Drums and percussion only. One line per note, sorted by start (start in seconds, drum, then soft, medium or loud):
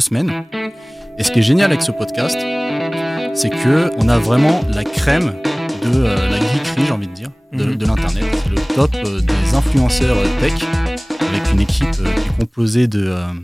4.01 kick loud
4.01 closed hi-hat medium
4.25 closed hi-hat medium
4.38 snare soft
4.49 snare loud
4.49 closed hi-hat medium
4.62 kick medium
4.73 closed hi-hat medium
4.86 snare soft
4.97 kick loud
4.97 closed hi-hat medium
5.10 closed hi-hat soft
5.21 closed hi-hat medium
5.45 snare loud
5.45 closed hi-hat medium
5.69 snare soft
5.69 closed hi-hat medium
5.82 snare soft
5.93 kick loud
5.93 closed hi-hat medium
6.17 kick medium
6.17 closed hi-hat medium
6.30 snare soft
6.41 snare loud
6.41 closed hi-hat medium
6.54 snare soft
6.65 closed hi-hat medium
6.78 snare soft
7.85 kick loud
7.85 closed hi-hat medium
7.85 shaker soft
7.98 shaker soft
8.09 closed hi-hat medium
8.09 shaker medium
8.21 snare soft
8.21 shaker soft
8.33 snare loud
8.33 closed hi-hat medium
8.33 shaker soft
8.46 kick medium
8.57 snare loud
8.57 closed hi-hat medium
8.57 shaker medium
8.70 snare loud
8.70 closed hi-hat medium
8.70 shaker soft
8.81 kick loud
8.81 closed hi-hat medium
8.81 shaker soft
8.94 closed hi-hat soft
9.05 closed hi-hat medium
9.05 shaker medium
9.18 shaker soft
9.29 snare loud
9.29 closed hi-hat medium
9.29 shaker soft
9.42 shaker soft
9.53 snare soft
9.53 closed hi-hat medium
9.53 shaker medium
9.66 snare soft
9.66 shaker soft
9.77 kick loud
9.77 closed hi-hat medium
9.77 shaker soft
9.90 shaker soft
10.01 kick medium
10.01 closed hi-hat medium
10.01 shaker medium
10.14 snare soft
10.14 shaker soft
10.25 snare loud
10.25 closed hi-hat medium
10.25 shaker soft
10.38 snare soft
10.49 closed hi-hat medium
10.49 shaker medium
10.62 snare soft
10.62 shaker soft
10.73 kick loud
10.73 closed hi-hat medium
10.73 shaker soft
10.86 closed hi-hat soft
10.97 closed hi-hat medium
10.97 shaker medium
11.10 snare medium
11.10 shaker soft
11.21 snare loud
11.21 closed hi-hat medium
11.21 shaker soft
11.34 snare medium
11.34 shaker soft
11.45 closed hi-hat medium
11.45 shaker medium
11.58 snare soft
11.58 shaker soft
11.69 kick loud
11.69 closed hi-hat medium
11.69 shaker soft
11.82 shaker soft
11.93 closed hi-hat medium
11.93 shaker medium
12.06 snare soft
12.06 shaker soft
12.17 snare loud
12.17 closed hi-hat medium
12.17 shaker soft
12.30 kick medium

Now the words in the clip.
semaines. Et ce qui est génial avec ce podcast, c'est que on a vraiment la crème de euh, la geekerie, j'ai envie de dire, de, Mhm. de l'internet. C'est le top euh, des influenceurs euh, tech, avec une équipe euh, qui est composée de